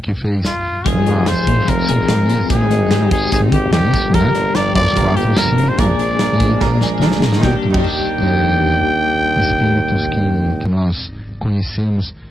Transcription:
0.45 F4, snare
0.86 F1 F3 G#3 C4 F4 G#4, kick, closed hi-hat
1.06 F1 G#3 C4 F4, closed hi-hat
1.26 F1 F3 G#3 C4 F4 G#4 C5, snare, closed hi-hat
1.47 F1 G#3 C4 F4, kick, closed hi-hat
1.68 F1 F3 G#3 C4 F4 A#4, kick, closed hi-hat
1.88 F1 G#3 C4 F4 G#4, closed hi-hat
2.08 G#1 F3 G#3 C4 F4, snare, closed hi-hat
2.29 G1 G#3 C4 F4, closed hi-hat
2.50 G#1 G#2 D#3 G3 G#3 C4 D#4 G#4, kick, closed hi-hat
2.70 G#1 G3 C4 D#4, snare, closed hi-hat
2.91 G#1 G#2 D#3 G3 C4 D#4 G4, snare, closed hi-hat
3.11 G#1 G3 C4 D#4 G#4, kick, closed hi-hat
3.32 G#1 D#3 G3 C4 D#4 G#4, kick, closed hi-hat
3.52 G#1 G3 C4 D#4 G4, kick, closed hi-hat
3.72 C2 G#2 D#3 G3 C4 D#4 G4, snare, closed hi-hat
3.93 G1 G2 F3 A#3 D4, kick, closed hi-hat
4.13 G2 D3 F3 A#3 D4 F4 G4 A#4, kick, closed hi-hat
4.34 G1 F3 A#3 D4, snare, closed hi-hat
4.54 G1 G2 D3 F3 A#3 D4 F4 G4 A#4 D5, snare, closed hi-hat
4.75 G1 F3 A#3 D4 D5, kick, closed hi-hat
4.95 G1 D3 F3 A#3 D4 F4 G4 A#4, kick, closed hi-hat
5.16 G1 F3 A#3 D4 G4, closed hi-hat
5.37 G1 G2 D3 F3 A#3 D4 F4 G4 A#4, snare, closed hi-hat
5.58 G#1 F3 A#3 D4, closed hi-hat
5.69 C5
5.78 A#1 A#2 F3 G#3 D4 G#4 A#4 D5, kick, closed hi-hat
5.99 A#1 F3 G#3 D4, closed hi-hat
6.19 A#1 A#2 F3 G#3 D4 G#4 A#4, snare, closed hi-hat
6.40 A#1 F3 G#3 D4, kick, closed hi-hat
6.60 A#1 A#2 F3 G#3 A#3 D4 G#4 A#4, kick, snare
6.81 A#1 F3 G#3 D4 G#4, snare
7.02 D2 A#2 F3 G#3 D4 G#4 A#4, snare
7.12 snare
7.22 F3 G#3 A#3 D4, snare
7.33 snare
7.40 D#2 D#3 G3 D#4 G4 G5, kick, snare
7.45 A#3 D5
7.53 D4 G4
7.70 D#2 D#3 D#4 G4, kick, crash
7.74 G3 D5 G5
7.80 A#3
7.84 D4 G4

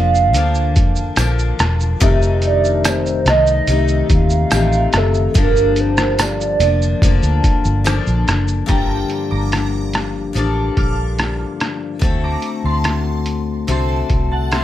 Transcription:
Already playing: F1 F3 A#3 D4 F5
0.15 shaker
0.33 D2 D3 F3 A#3 D4, closed hi-hat, shaker
0.54 shaker
0.76 F2, kick, closed hi-hat, shaker
0.96 shaker
1.16 A#1 D3 F3 A#3 D4, cross-stick, closed hi-hat, tambourine, shaker
1.39 shaker
1.59 E1, cross-stick, closed hi-hat, shaker
1.80 shaker
2.00 F1 F2 C3 D#3 A3 D#4, kick, closed hi-hat, shaker
2.22 shaker
2.42 closed hi-hat, shaker
2.46 D5
2.64 shaker
2.85 cross-stick, closed hi-hat, tambourine, shaker
2.89 C5
3.06 shaker
3.26 C2 D#3 A3 D#4 D#5, cross-stick, closed hi-hat, shaker
3.47 shaker
3.67 C2 C3 D#3 A3 D#4, closed hi-hat, shaker
3.88 shaker
4.10 D#2, kick, closed hi-hat, shaker
4.14 F5
4.30 shaker
4.51 A1 C3 D#3 A3, cross-stick, closed hi-hat, tambourine, shaker
4.55 D#4
4.72 shaker
4.93 F#1, cross-stick, closed hi-hat, shaker
4.97 A4
5.14 shaker
5.34 G1 G2 D3 F3 A#3 D4, kick, closed hi-hat, shaker
5.40 A#4
5.56 shaker
5.76 closed hi-hat, shaker
5.80 C5
5.97 cross-stick, shaker
6.19 D5, cross-stick, closed hi-hat, tambourine, shaker
6.41 shaker
6.60 F1 F3 A#3 D4, closed hi-hat, shaker
6.82 shaker
7.02 F1 D3 F3 A#3 D4, kick, closed hi-hat, shaker
7.23 D2, shaker
7.44 kick, closed hi-hat, shaker
7.65 G1, shaker
7.84 D3 F3 A#3 D4, cross-stick, closed hi-hat, tambourine, shaker
8.07 A#1, shaker
8.28 F#1, cross-stick, closed hi-hat, shaker
8.48 shaker
8.66 G1 G2 D3 F3 A#3 A#5, kick, closed hi-hat
8.70 D4 G5
9.10 closed hi-hat
9.31 G1 A#5 D6
9.52 cross-stick, closed hi-hat
9.93 cross-stick, closed hi-hat
10.33 A1 G2 D3 F3 A#3, closed hi-hat
10.37 D4 A4
10.77 A#1 D6 F6, kick, closed hi-hat
11.19 cross-stick, closed hi-hat
11.60 cross-stick, closed hi-hat
11.99 D2 D3 A3 C4, kick, closed hi-hat
12.03 F#4 A4
12.24 A#5 D6
12.42 closed hi-hat
12.64 D2 A5 C6
12.84 cross-stick, closed hi-hat
13.26 closed hi-hat
13.67 C2 D3 A3 C4 F#4 A4 A5 C6, closed hi-hat
14.10 C2, kick, closed hi-hat
14.32 F#5 A5
14.51 A3 C4 F#4 A4 A5 C6, cross-stick, closed hi-hat

